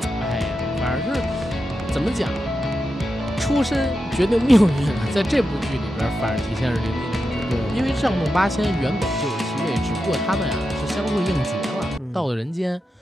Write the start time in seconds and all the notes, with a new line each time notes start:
0.02 A1 A2 E3 A3 C#4 E4 A4 F#5, kick, floor tom
0.21 A3 C#4 E4 A4 E5
0.31 floor tom
0.40 F#1 E3 A3 C#4 E4 A4, kick, snare
0.58 E1 E2 B2 E3 A3 B3 E4 A4, floor tom
0.77 E3 A3 B3 E4 E5, kick
0.87 floor tom
0.96 E3 A3 B3 E4 A4
1.14 E1 E2 B2 E3 A3 B3 E4 A4, kick, snare, mid tom
1.24 floor tom
1.32 E3 A3 B3 E4
1.42 mid tom
1.50 F#1 F#2 C#3 F#3 A3 C#4 F#4 C#5, kick, floor tom
1.69 F#3 A3 C#4 F#4, mid tom
1.80 floor tom
1.88 B1 F#3 A3 C#4 F#4, kick
1.98 mid tom
2.06 F#2 C#3 F#3 A3 C#4 F#4, floor tom
2.11 C#4
2.24 C#2 C#3 E3 G#3 C#4 E4 C#5, kick
2.30 G#4
2.36 floor tom
2.44 B1 G#3 C#4 E4 G#4 E5
2.63 C#2 C#3 E3 G#3 C#4 E4 G#4, mid tom
2.72 floor tom
2.81 G#3 C#4 E4
2.99 A1 A2 E3 A3 C#4 E4 A4 C#5, kick, floor tom
3.18 A3 C#4 E4 A4 D5
3.28 floor tom
3.37 B1 E3 A3 C#4 E4 A4 E5, kick, snare
3.55 E1 E2 B2 E3 A3 B3 E4 A4, floor tom
3.59 F#5
3.74 E3 A3 B3 E4 E5, kick
3.84 floor tom
3.93 E3 A3 B3 E4 A4 G#5
4.10 E1 E2 B2 E3 A3 B3 E4, kick, snare, mid tom
4.16 A4 A5
4.22 floor tom
4.30 E3 A3 B3 E4 A5
4.41 mid tom
4.48 F#1 F#2 C#3 F#3 A3 C#4 F#4, kick, floor tom
4.53 A4
4.68 F#3 A3 C#4 F#4 A4, mid tom
4.78 floor tom
4.87 G#2 F#3 A3 C#4 F#4 A4, kick
4.97 mid tom
5.05 F#2 C#3 F#3 A3 C#4 F#4 A4, floor tom
5.25 C#2 C#3 E3 G#3 C#4 E4 G#4, kick
5.35 floor tom
5.43 B1 G#3 C#4 E4 G#4
5.62 C#2 C#3 E3 G#3 C#4 E4 G#4, kick, snare, mid tom
5.72 floor tom
5.81 G#3 C#4 E4
5.99 A1 A2 E3 A3 C#4 E4 A4 F#5, kick, floor tom
6.19 A3 C#4 E4 A4 E5
6.28 floor tom
6.37 F#1 E3 A3 C#4 E4 A4 C#5, kick, snare
6.55 E1 E2 B2 E3 A3 B3 E4 A4 B4, floor tom
6.75 E3 A3 B3 E4, kick
6.86 floor tom
6.92 E3 A3 B3 E4 A4 B4
7.12 E1 E2 B2 E3 A3 B3 E4 B4, kick, snare, mid tom
7.16 A4
7.23 floor tom
7.30 E3 A3 B3 E4 C#5
7.42 mid tom
7.50 F#1 F#2 C#3 F#3 A3 C#4 F#4, kick, floor tom
7.54 A4
7.69 F#3 A3 C#4 F#4 A4, mid tom
7.79 floor tom
7.87 C2 F#3 A3 C#4 F#4 C#5, kick
7.91 A4
7.98 mid tom
8.06 F#2 C#3 F#3 A3 C#4 F#4 A4 D5, floor tom
8.25 C#2 C#3 E3 G#3 C#4 E4 G#4 E5, kick
8.35 floor tom
8.44 B1 G#3 C#4 E4 G#4
8.63 A#1 C#3 E3 G#3 C#4 E4 G#4 F#5, kick, snare, mid tom
8.74 floor tom
8.82 G#3 C#4 E4
9.01 A1 A2 E3 A3 C#4 F#4 E5 B5, kick, closed hi-hat, crash
9.20 A2 E3 A3 C#4 F#4 G#5, closed hi-hat
9.30 closed hi-hat
9.38 A2 E3 A3 C#4 F#4, snare, closed hi-hat
9.49 closed hi-hat
9.57 A2 E3 A3 C#4 F#4 F#5, closed hi-hat
9.67 closed hi-hat
9.76 E2 A2 E3 A3 C#4 F#4, kick, closed hi-hat
9.86 closed hi-hat
9.94 A2 E3 A3 C#4 F#4, closed hi-hat
10.04 E5, closed hi-hat
10.13 A2 E3 A3 C#4 F#4, snare, closed hi-hat
10.18 E5
10.24 snare
10.33 C#2 A2 E3 A3 C#4 F#4, kick, closed hi-hat
10.42 closed hi-hat
10.51 D2 D3 A3 C#4 D4 F#4 C#5 A5, kick, closed hi-hat
10.61 closed hi-hat
10.70 D2 D3 A3 C#4 D4 F#4, kick, closed hi-hat
10.80 closed hi-hat
10.89 D3 A3 C#4 D4 F#4 D5, snare, closed hi-hat
11.07 D3 A3 C#4 D4 F#4, closed hi-hat
11.17 closed hi-hat
11.26 D2 D3 A3 C#4 D4 F#4 D5, kick, closed hi-hat
11.35 closed hi-hat
11.45 D3 A3 C#4 D4 F#4, closed hi-hat
11.63 D3 A3 C#4 D4 F#4, snare, closed hi-hat
11.74 snare
11.82 C#2 D3 A3 C#4 D4 F#4, kick, closed hi-hat
11.91 closed hi-hat